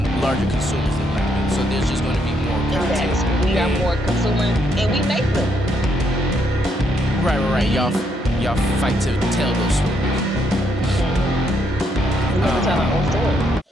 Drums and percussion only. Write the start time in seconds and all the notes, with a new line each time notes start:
0.05 kick
0.22 snare, open hi-hat
0.54 kick
0.86 kick, open hi-hat
1.18 kick
1.51 snare, open hi-hat
1.83 kick
2.14 kick, open hi-hat
2.80 snare
3.11 mid tom
3.27 floor tom
3.43 kick, ride
3.75 ride
4.08 snare, ride
4.39 ride
4.56 kick
4.72 ride
5.03 ride
5.34 snare, ride
5.68 ride
5.84 kick
6.00 kick, ride
6.32 ride
6.64 snare, ride
6.81 kick
6.97 ride
7.29 kick, ride
7.61 kick, ride
7.79 snare
7.94 snare, ride
8.26 kick, ride
8.58 kick, ride
8.90 ride
9.21 snare, ride
9.55 ride
9.70 kick
9.86 ride
10.18 ride
10.36 snare
10.51 snare, ride
10.84 ride
10.99 kick
11.16 kick, ride
11.48 ride
11.80 snare, ride
11.96 kick
12.11 ride
12.45 snare
12.76 high tom
13.08 mid tom
13.25 mid tom
13.40 floor tom
13.57 floor tom